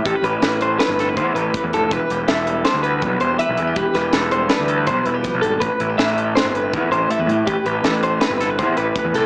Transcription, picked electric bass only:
X:1
M:5/4
L:1/16
Q:1/4=162
K:Am
V:1 name="Picked electric bass" clef=bass
A,,, z A,,,2 A,,,4- A,,, G,,,3 E,,2 A,,,2 z E,, F,,,2 | E,,, z E,,,2 E,,,4- E,,, D,,3 B,,,2 E,,,2 z B,,, E,,2 | E,,, z E,,,2 E,,,4- E,,, D,,3 B,,,2 E,,,2 z B,,, ^G,,,2 | A,,, z A,,,2 A,,,4- A,,, G,,,3 E,,2 A,,,2 z E,, A,,2 |
A,,, z A,,,2 A,,,4- A,,, G,,,3 E,,2 A,,,2 z E,, C,,2 |]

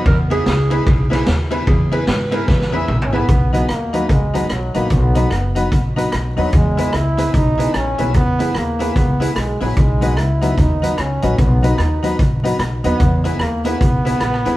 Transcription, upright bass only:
X:1
M:4/4
L:1/8
Q:"Swing" 1/4=148
K:B
V:1 name="Upright bass" clef=bass
E,,2 C,,2 B,,,2 D,,2 | E,,2 G,,2 E,,2 A,,,2 | B,,,2 D,,2 C,,2 B,,, A,,, | B,,,2 F,,,2 A,,,2 B,,, D,, |
E,,2 C,,2 B,,,2 A,,, B,,, | E,,2 D,,2 C,,2 B,,, A,,, | B,,,2 C,,2 D,,2 C,, A,,, | B,,,2 D,,2 A,,,2 B,,, D,, |
E,,2 D,,2 B,,,2 A,,, D,, |]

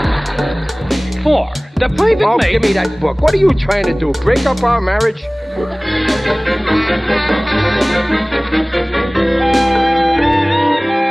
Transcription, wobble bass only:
X:1
M:4/4
L:1/8
Q:"Swing 16ths" 1/4=139
K:Bm
V:1 name="Wobble bass" clef=bass
F,,,2 A,,, B,,,4 z | B,,,2 z B,,,4 F,,,- | F,,,2 A,,, B,,,4 z | B,,,8- |
B,,,8- | B,,,8 |]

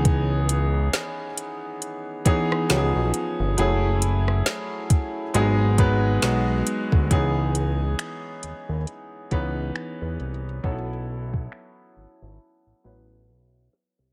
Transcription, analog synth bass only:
X:1
M:4/4
L:1/16
Q:"Swing 16ths" 1/4=68
K:C#m
V:1 name="Analog synth bass" clef=bass
C,,4 z8 C,, B,,, z =G,,, | F,,,4 z4 G,,,4 B,,,2 z =D,, | C,,4 z2 D,, D,, z2 C,,2 z E,, ^B,,,2 | B,,,4 z2 G,,, G,,, z A,,, A,,,2 B,,,2 z ^B,,, |]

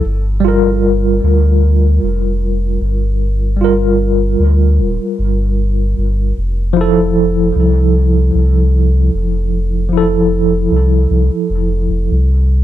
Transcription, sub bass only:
X:1
M:4/4
L:1/16
Q:"Swing 16ths" 1/4=76
K:Gdor
V:1 name="Sub bass" clef=bass
G,,,6 D,,4 F,,,4 G,,,2- | G,,,6 D,,2 D,,, z G,,,4 G,,,2 | F,,,6 C,,4 C,,4 F,,,2- | F,,,6 C,,2 C,, z F,,,2 F,,, C,,3 |]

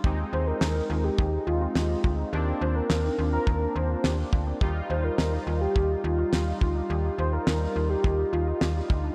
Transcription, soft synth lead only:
X:1
M:4/4
L:1/16
Q:1/4=105
K:Eb
V:1 name="Soft synth lead"
z2 c B4 G3 F4 z2 | z2 c B4 B3 c4 z2 | z2 c B4 G3 F4 z2 | z2 c B4 G3 F4 z2 |]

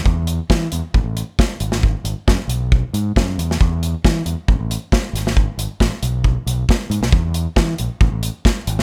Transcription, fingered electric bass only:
X:1
M:4/4
L:1/16
Q:1/4=136
K:Bmix
V:1 name="Fingered electric bass" clef=bass
E,,4 E,2 E,, z A,,, A,,,2 z3 G,,,2- | G,,,2 G,,, z F,, z B,,,4 G,,2 F,,2 E,,2 | E,,4 E,2 E,, z A,,, A,,,2 z3 G,,,2- | G,,,2 G,,, z A,,, z B,,,4 B,,,2 z2 G,, B,,, |
E,,4 E,2 ^A,,, z =A,,, A,,,2 z3 G,,,2 |]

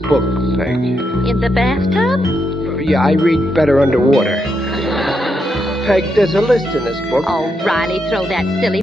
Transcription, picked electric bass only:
X:1
M:7/8
L:1/16
Q:1/4=95
K:C#m
V:1 name="Picked electric bass" clef=bass
B,,,4 B,,2 z B,,,4 F,,3 | F,,,4 F,,2 z F,,,4 G,,3 | C,,4 C,2 z C,,4 G,,,3 | A,,,4 A,,2 z A,,,4 F,,3 |]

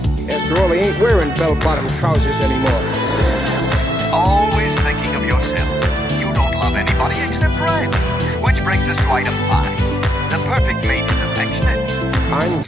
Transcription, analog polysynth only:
X:1
M:4/4
L:1/16
Q:1/4=114
K:Ador
V:1 name="Analog polysynth"
z16 | z2 [CEAc]4 [CEAc] [CEAc]3 [CEAe]4 [DEAf]2- | [DEAf]2 [DEAd]4 [DEAd] [DEAd]3 [DEAf]4 [B,EGe]2- | [B,EGe]2 [B,EGB]4 [B,EGB] [B,EGB]3 [B,EGe]4 [B,DGe]2- |
[B,DGe]2 [B,DGB]4 [B,DGB] [B,DGB]3 [B,DGd]4 [B,DGB] z | z2 [CEAc]4 [CEAc] [CEAc]3 [CEAe]4 [DEAf]2 |]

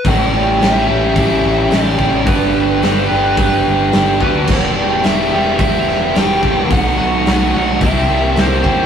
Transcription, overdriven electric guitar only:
X:1
M:4/4
L:1/8
Q:1/4=108
K:Amix
V:1 name="Overdriven electric guitar"
[A,,E,G,CG]2 [E,G,CG] [G,CG] [E,G,CG]2 [E,G,CG] [G,CG] | [G,,D,G,B,DG]2 [G,B,DG] [G,B,DG] [G,B,DG]2 [G,B,DG] [G,B,DG] | [E,,B,,E,G,B,G]2 [E,G,B,G] [E,G,B,G] [E,G,B,G]2 [E,G,B,G] [E,G,B,G] | [B,,F,A,^DF]2 [F,A,DF] [A,DF] [=C,G,_B,EG]2 [G,B,EG] [B,EG] |]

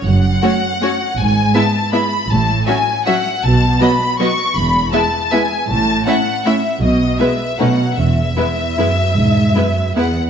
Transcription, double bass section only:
X:1
M:3/4
L:1/8
Q:1/4=156
K:E
V:1 name="Double bass section" clef=bass
F,,,2 z4 | G,,,2 z4 | A,,,2 z4 | B,,,2 z4 |
E,,,2 z4 | A,,,2 z4 | B,,,2 z2 B,,,2 | E,,,2 z4 |
E,,,2 z4 |]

